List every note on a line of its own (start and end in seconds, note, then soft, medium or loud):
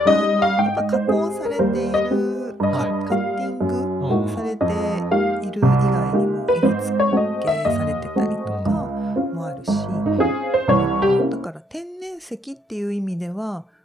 0.05 0.44 G3 medium
0.05 0.44 C#4 medium
0.05 0.44 D#4 medium
0.05 0.42 D#5 loud
0.42 0.58 F5 loud
0.58 1.03 G#2 medium
0.58 0.76 G5 medium
0.77 0.93 D#5 medium
0.93 1.09 C5 medium
1.07 1.45 G#3 medium
1.07 1.46 C4 soft
1.07 1.46 G4 medium
1.07 1.43 G#4 medium
1.45 1.61 A#4 medium
1.59 2.04 D#2 medium
1.59 2.04 G3 medium
1.59 1.94 C5 medium
1.94 2.04 D#5 loud
2.11 2.47 G#3 medium
2.11 2.47 C4 soft
2.11 2.47 G4 medium
2.60 3.04 G2 medium
2.60 3.09 D#5 medium
3.10 3.47 G3 medium
3.10 3.47 A#3 soft
3.10 3.47 F4 medium
3.10 3.45 F5 medium
3.61 4.05 F#2 medium
4.10 4.47 G#3 medium
4.10 4.47 A#3 soft
4.10 4.47 D#4 soft
4.10 4.47 E4 medium
4.10 4.47 F#4 medium
4.61 5.05 F2 medium
4.61 5.08 D#5 medium
5.11 5.48 G#3 medium
5.11 5.48 A#3 medium
5.11 5.48 D#4 medium
5.11 5.48 F4 medium
5.11 5.48 G4 medium
5.11 5.32 F5 medium
5.62 6.06 C2 medium
5.62 6.06 C3 medium
6.13 6.49 G#3 medium
6.13 6.49 A#3 medium
6.13 6.50 D#4 medium
6.13 6.50 F4 medium
6.13 6.50 G4 medium
6.48 6.63 B4 loud
6.63 7.07 G#2 medium
6.63 7.07 C4 medium
6.63 6.98 C5 medium
7.00 7.14 C#5 medium
7.12 7.50 G#3 medium
7.12 7.50 A3 medium
7.12 7.50 C4 medium
7.12 7.50 F#4 medium
7.17 7.49 D#5 medium
7.47 7.64 E5 loud
7.65 8.10 D#2 medium
7.65 8.64 D#5 medium
8.16 8.53 G#3 soft
8.16 8.53 A3 soft
8.16 8.53 C4 soft
8.16 8.54 F#4 medium
8.65 9.11 C#2 medium
9.16 9.54 C4 soft
9.16 9.54 C#4 medium
9.16 9.54 F4 medium
9.68 10.13 G#1 medium
10.06 10.20 D#4 medium
10.18 10.55 C4 medium
10.18 10.56 C#4 medium
10.18 10.56 F4 medium
10.18 10.54 G#4 medium
10.54 10.69 C5 loud
10.68 11.13 C2 medium
10.68 11.13 E3 medium
10.68 11.03 C#5 loud
11.02 11.12 G4 loud
11.18 11.46 A#3 medium
11.18 11.46 C4 soft
11.18 11.46 C#4 medium
11.18 11.46 E4 medium